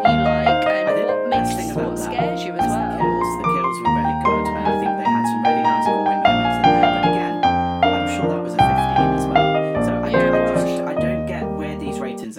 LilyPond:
\new Staff \with { instrumentName = "Grand piano" } { \time 3/4 \key ees \major \tempo 4 = 149 << { f''8 ees''8 f''8 ees''8 d''8 c''8 | g''2 f''4 | g''8 aes''8 bes''8 c'''8 d'''8 c'''8 | bes''8 g''8 c'''8 bes''8 aes''8 g''8 |
bes''8 aes''8 g''8 bes''8 aes''8 g''8 | f''8 aes''8 g''8 f''8 aes''4 | g''4 f''4 r4 | g''8 aes''8 g''4 f''8 ees''8 |
d''4 c''8 ees''8 d''4 | ees''2. | } \\ { ees,4 <ees' c''>4 <aes ees' c''>4 | bes,,4 <f ees' bes'>4 <f ees' bes'>4 | bes,,4 <f f' bes'>4 <f f' bes'>4 | ees,4 <g ees' bes'>4 <g ees' bes'>4 |
bes,4 <ees' bes'>4 <g ees' bes'>4 | bes,,4 <f d' bes'>4 <f d' bes'>4 | f,4 <d' bes'>4 <f d' bes'>4 | c,4 <ees c' g'>4 <ees c' g'>4 |
bes,,4 <f c' aes'>4 <f c' aes'>4 | ees,4 <g bes g'>4 <g bes g'>4 | } >> }